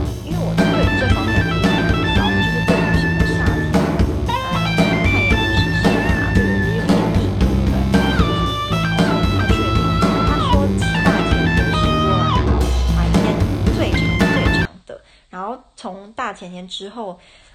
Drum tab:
CC |----------------|----------------|----------------|----------------|
HH |o-o-o-o-o-o-o-o-|o-o-o-o-o-o-o-o-|o-o-o-o-o-o-o-o-|o-o-o-o-o-o-o-o-|
SD |----o-------o--o|----o-------o---|----o-------o---|---oo-------o--o|
T1 |----------------|----------------|----------------|----------------|
FT |----------------|----------------|----------------|----------------|
BD |------o-o-o---o-|o-----o-o-o---o-|------o-o-o---o-|o-----o-o-o---o-|

CC |----------------|----------------|x---------------|
HH |o-o-o-o-o-o-o-o-|o-o-o-o-o-o-----|o-o-o-o-o-o-o-o-|
SD |----o-------o---|---oo-----------|---oo-------o---|
T1 |----------------|------------o---|----------------|
FT |----------------|---------------o|----------------|
BD |------o-o-o---o-|o-----o-o-o---o-|------o-o-o---o-|